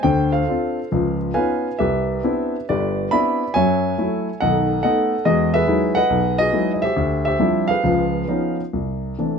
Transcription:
0.03 D2 D3 C5 G5
0.32 A4 C5 F5
0.48 C4 D4 F4
0.92 C#2 F3
1.34 B3 C#4 D#4 F4 B4 F5 G#5
1.79 C2 G4 B4 E5
2.24 B3 C4 D4 E4
2.69 G1 G4 B4 D5
3.11 B3 C4 D4 E4 D5 E5 B5
3.54 F#2 F#3 C#5 E5 G#5
3.98 F#3 A3 E4
4.40 B1 D#3 A4 D#5 F#5
4.83 A3 B3 D#4 A4 D#5 F#5
5.25 E2 G#3 F#4 G#4 D#5
5.54 G#4 B4 E5
5.67 F#3 G#3 D#4 E4
5.95 B4 D#5 F#5
6.10 B1
6.38 F#4 G#4 D#5
6.53 F#3 G#3 D#4 E4
6.74 D#5
6.82 G4 C5 E5
6.96 D2
7.25 G4 C5 E5
7.39 F3 G3 C4 D4 E4
7.68 G#4 B4 F5
7.83 C#2 F3
8.28 F3 B3 C#4 D#4
8.73 C2
9.19 E3 A3 C4 D4

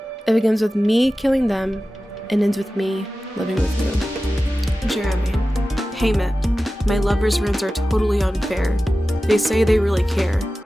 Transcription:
Already playing: D5
0.04 riser, shaker
0.19 closed hi-hat
0.26 shaker
0.41 closed hi-hat, shaker
0.49 shaker
0.63 closed hi-hat
0.71 shaker
0.85 closed hi-hat, shaker
0.93 shaker
1.07 closed hi-hat
1.15 shaker
1.29 closed hi-hat, shaker
1.37 shaker
1.51 closed hi-hat
1.59 shaker
1.73 closed hi-hat, shaker
1.81 shaker
1.95 closed hi-hat
2.03 shaker
2.17 closed hi-hat, shaker
2.25 shaker
2.39 closed hi-hat
2.47 shaker
2.61 closed hi-hat, shaker
2.69 shaker
2.83 closed hi-hat
2.91 shaker
3.05 closed hi-hat, shaker
3.13 shaker
3.27 closed hi-hat
3.35 shaker
3.50 closed hi-hat, shaker
3.57 C2 D4 D#4 G4 A#4 G5, kick, downlifter, shaker
3.79 D4 D#4 G4 A#4, cross-stick, closed hi-hat, shaker
3.94 C2, kick, closed hi-hat, shaker
4.01 D4 D#4 G4 A#4, snare, shaker
4.16 closed hi-hat, high bongo
4.23 C2 D4 D#4 G4 A#4, closed hi-hat, shaker
4.38 kick, cross-stick, closed hi-hat, shaker
4.45 D4, shaker
4.68 kick, closed hi-hat, shaker
4.82 G1 C4, closed hi-hat, shaker
4.90 D4 D#4 G4 A#4, snare, shaker
5.04 A#1 D4 D#4 G4 A#4, closed hi-hat
5.12 closed hi-hat, shaker
5.26 closed hi-hat, shaker
5.34 G1 A#3 C4 F4 A4, kick, shaker
5.56 A#3 C4 F4 A#4, cross-stick, closed hi-hat, shaker
5.70 G1 D#4, closed hi-hat, shaker
5.78 A#3 C4 F4 A4, snare, shaker
5.92 C4, closed hi-hat
6.00 G1 A#3 C4 F4 A4, closed hi-hat, shaker
6.14 D4, kick, cross-stick, closed hi-hat, shaker
6.22 shaker
6.44 A#3, kick, closed hi-hat, shaker
6.58 D2, snare, closed hi-hat, shaker
6.66 snare, shaker
6.80 F1, kick, closed hi-hat
6.88 A#3 C4 F4 A4, closed hi-hat, shaker
7.02 closed hi-hat, shaker
7.10 C2 D4 D#4 G4 A#4, kick, shaker
7.32 D4 D#4 F4 G4 A#4, cross-stick, closed hi-hat, shaker
7.47 C2, kick, closed hi-hat, shaker
7.54 D4 D#4 G4 A#4, snare, shaker
7.69 closed hi-hat, high bongo
7.76 C2 D4 D#4 G4 A#4, closed hi-hat, shaker
7.91 kick, cross-stick, closed hi-hat, shaker
7.98 F4, shaker
8.21 kick, closed hi-hat, shaker
8.35 G1 D#4, closed hi-hat, shaker
8.42 D4 D#4 G4 A#4, snare, shaker
8.57 A#1 D4 D#4 G4 A#4, closed hi-hat
8.65 closed hi-hat, shaker
8.79 closed hi-hat, shaker
8.87 D#2 A#3 D4 F4 G4, kick, shaker
9.09 A#3 D4 F4 A#4, cross-stick, closed hi-hat, shaker
9.23 D#2 G4, closed hi-hat, shaker
9.31 A#3 D4 F4 G4, snare, shaker
9.45 D#4, closed hi-hat, high bongo
9.53 D#2 A#3 D4 F4 G4, closed hi-hat, shaker
9.67 F4, kick, cross-stick, closed hi-hat, shaker
9.75 D#2, shaker
9.97 A#4, kick, closed hi-hat, shaker
10.11 snare, closed hi-hat, shaker
10.19 snare, shaker
10.33 kick, closed hi-hat
10.41 A#3 D4 F4 G4, closed hi-hat, shaker
10.55 closed hi-hat, shaker

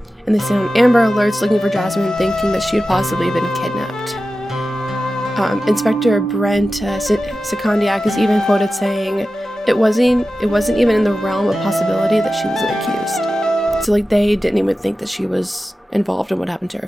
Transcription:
0.38 C3 C5
1.46 D5
1.75 E3 E5
2.90 C3 C5
3.93 A4
4.17 G4
4.49 C3 C5
4.88 G3
5.25 C4
5.62 D4
6.87 C5
6.97 D5
7.06 C5
7.17 D5
7.31 C5
7.66 E5
8.07 G3 G5
8.85 C5
8.96 D5
9.07 C5
9.17 D5
9.24 C5
9.34 D5
9.45 C5
9.56 D5
9.64 C5
9.74 D5
9.87 C5
9.96 D5
10.07 C5
10.19 D5
10.28 C5
10.48 D4 D5
10.84 C4 C5
11.04 C4 C5
11.38 D4 D5
11.52 E3 E4 E5
11.96 E4 E5
12.24 G5
12.29 G4
12.55 A4 A5
12.68 G3 G4 G5
12.86 G4 G5
13.13 E4 E5
13.28 G4 G5
13.43 E4 E5
13.74 E4 E5

